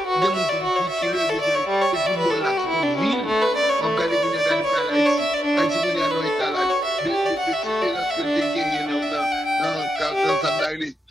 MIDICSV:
0, 0, Header, 1, 2, 480
1, 0, Start_track
1, 0, Key_signature, 2, "major"
1, 0, Tempo, 548948
1, 54, Time_signature, 3, 2, 24, 8
1, 1010, Tempo, 522648
1, 2450, Tempo, 554017
1, 3410, Tempo, 530035
1, 5330, Tempo, 566572
1, 6770, Tempo, 613497
1, 9114, End_track
2, 0, Start_track
2, 0, Title_t, "Violin"
2, 0, Program_c, 0, 40
2, 55, Note_on_c, 0, 66, 74
2, 180, Note_off_c, 0, 66, 0
2, 189, Note_on_c, 0, 73, 66
2, 307, Note_off_c, 0, 73, 0
2, 309, Note_on_c, 0, 76, 63
2, 423, Note_off_c, 0, 76, 0
2, 424, Note_on_c, 0, 74, 58
2, 542, Note_off_c, 0, 74, 0
2, 545, Note_on_c, 0, 66, 68
2, 659, Note_off_c, 0, 66, 0
2, 662, Note_on_c, 0, 73, 64
2, 779, Note_off_c, 0, 73, 0
2, 782, Note_on_c, 0, 76, 61
2, 892, Note_on_c, 0, 74, 68
2, 895, Note_off_c, 0, 76, 0
2, 1005, Note_on_c, 0, 76, 79
2, 1010, Note_off_c, 0, 74, 0
2, 1127, Note_off_c, 0, 76, 0
2, 1135, Note_on_c, 0, 69, 72
2, 1243, Note_on_c, 0, 74, 65
2, 1255, Note_off_c, 0, 69, 0
2, 1367, Note_off_c, 0, 74, 0
2, 1367, Note_on_c, 0, 73, 62
2, 1491, Note_on_c, 0, 55, 79
2, 1492, Note_off_c, 0, 73, 0
2, 1612, Note_off_c, 0, 55, 0
2, 1614, Note_on_c, 0, 73, 76
2, 1736, Note_off_c, 0, 73, 0
2, 1743, Note_on_c, 0, 76, 62
2, 1841, Note_on_c, 0, 74, 69
2, 1859, Note_off_c, 0, 76, 0
2, 1950, Note_on_c, 0, 71, 73
2, 1969, Note_off_c, 0, 74, 0
2, 2061, Note_on_c, 0, 69, 68
2, 2079, Note_off_c, 0, 71, 0
2, 2178, Note_on_c, 0, 67, 62
2, 2196, Note_off_c, 0, 69, 0
2, 2309, Note_on_c, 0, 66, 69
2, 2311, Note_off_c, 0, 67, 0
2, 2413, Note_on_c, 0, 64, 76
2, 2439, Note_off_c, 0, 66, 0
2, 2538, Note_on_c, 0, 62, 69
2, 2545, Note_off_c, 0, 64, 0
2, 2663, Note_on_c, 0, 61, 57
2, 2671, Note_off_c, 0, 62, 0
2, 2794, Note_off_c, 0, 61, 0
2, 2794, Note_on_c, 0, 59, 58
2, 2909, Note_on_c, 0, 57, 80
2, 2926, Note_off_c, 0, 59, 0
2, 3043, Note_off_c, 0, 57, 0
2, 3048, Note_on_c, 0, 71, 74
2, 3173, Note_off_c, 0, 71, 0
2, 3177, Note_on_c, 0, 74, 71
2, 3290, Note_on_c, 0, 73, 70
2, 3292, Note_off_c, 0, 74, 0
2, 3408, Note_off_c, 0, 73, 0
2, 3413, Note_on_c, 0, 57, 66
2, 3529, Note_off_c, 0, 57, 0
2, 3532, Note_on_c, 0, 71, 63
2, 3649, Note_off_c, 0, 71, 0
2, 3653, Note_on_c, 0, 74, 66
2, 3766, Note_off_c, 0, 74, 0
2, 3771, Note_on_c, 0, 73, 68
2, 3886, Note_off_c, 0, 73, 0
2, 3887, Note_on_c, 0, 74, 75
2, 4002, Note_off_c, 0, 74, 0
2, 4023, Note_on_c, 0, 64, 68
2, 4134, Note_off_c, 0, 64, 0
2, 4140, Note_on_c, 0, 73, 61
2, 4251, Note_off_c, 0, 73, 0
2, 4266, Note_on_c, 0, 71, 65
2, 4377, Note_off_c, 0, 71, 0
2, 4388, Note_on_c, 0, 62, 89
2, 4496, Note_off_c, 0, 62, 0
2, 4516, Note_on_c, 0, 73, 70
2, 4622, Note_off_c, 0, 73, 0
2, 4645, Note_on_c, 0, 76, 67
2, 4744, Note_off_c, 0, 76, 0
2, 4772, Note_on_c, 0, 74, 67
2, 4869, Note_off_c, 0, 74, 0
2, 4869, Note_on_c, 0, 62, 67
2, 4976, Note_off_c, 0, 62, 0
2, 4985, Note_on_c, 0, 73, 66
2, 5097, Note_off_c, 0, 73, 0
2, 5107, Note_on_c, 0, 76, 64
2, 5216, Note_off_c, 0, 76, 0
2, 5221, Note_on_c, 0, 74, 65
2, 5336, Note_off_c, 0, 74, 0
2, 5346, Note_on_c, 0, 73, 69
2, 5452, Note_off_c, 0, 73, 0
2, 5460, Note_on_c, 0, 71, 63
2, 5573, Note_off_c, 0, 71, 0
2, 5575, Note_on_c, 0, 69, 58
2, 5691, Note_off_c, 0, 69, 0
2, 5712, Note_on_c, 0, 67, 55
2, 5827, Note_off_c, 0, 67, 0
2, 5827, Note_on_c, 0, 66, 74
2, 5943, Note_off_c, 0, 66, 0
2, 5961, Note_on_c, 0, 73, 67
2, 6069, Note_off_c, 0, 73, 0
2, 6083, Note_on_c, 0, 76, 58
2, 6186, Note_off_c, 0, 76, 0
2, 6202, Note_on_c, 0, 74, 55
2, 6305, Note_off_c, 0, 74, 0
2, 6307, Note_on_c, 0, 67, 70
2, 6414, Note_off_c, 0, 67, 0
2, 6435, Note_on_c, 0, 74, 63
2, 6542, Note_off_c, 0, 74, 0
2, 6547, Note_on_c, 0, 78, 55
2, 6656, Note_off_c, 0, 78, 0
2, 6664, Note_on_c, 0, 76, 61
2, 6772, Note_on_c, 0, 57, 69
2, 6778, Note_off_c, 0, 76, 0
2, 6883, Note_off_c, 0, 57, 0
2, 6898, Note_on_c, 0, 74, 52
2, 7004, Note_on_c, 0, 78, 50
2, 7007, Note_off_c, 0, 74, 0
2, 7118, Note_off_c, 0, 78, 0
2, 7120, Note_on_c, 0, 76, 54
2, 7234, Note_on_c, 0, 62, 67
2, 7242, Note_off_c, 0, 76, 0
2, 7361, Note_off_c, 0, 62, 0
2, 7367, Note_on_c, 0, 76, 55
2, 7492, Note_off_c, 0, 76, 0
2, 7496, Note_on_c, 0, 79, 52
2, 7616, Note_off_c, 0, 79, 0
2, 7618, Note_on_c, 0, 78, 54
2, 7734, Note_on_c, 0, 62, 51
2, 7739, Note_off_c, 0, 78, 0
2, 7840, Note_on_c, 0, 76, 50
2, 7853, Note_off_c, 0, 62, 0
2, 7967, Note_off_c, 0, 76, 0
2, 7967, Note_on_c, 0, 79, 52
2, 8074, Note_on_c, 0, 78, 54
2, 8086, Note_off_c, 0, 79, 0
2, 8184, Note_on_c, 0, 79, 58
2, 8200, Note_off_c, 0, 78, 0
2, 8314, Note_off_c, 0, 79, 0
2, 8321, Note_on_c, 0, 74, 51
2, 8439, Note_on_c, 0, 78, 48
2, 8452, Note_off_c, 0, 74, 0
2, 8572, Note_on_c, 0, 76, 55
2, 8573, Note_off_c, 0, 78, 0
2, 8703, Note_off_c, 0, 76, 0
2, 8703, Note_on_c, 0, 67, 78
2, 8824, Note_off_c, 0, 67, 0
2, 8831, Note_on_c, 0, 73, 67
2, 8945, Note_off_c, 0, 73, 0
2, 8945, Note_on_c, 0, 76, 61
2, 9054, Note_off_c, 0, 76, 0
2, 9069, Note_on_c, 0, 74, 65
2, 9114, Note_off_c, 0, 74, 0
2, 9114, End_track
0, 0, End_of_file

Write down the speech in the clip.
gen moun ki leve, se foutbol la ki tout vil, wap gade koun ya gade pou kal Haiti, Haiti koun ya nou etalaj, de diferans ke lte genye nan sandari,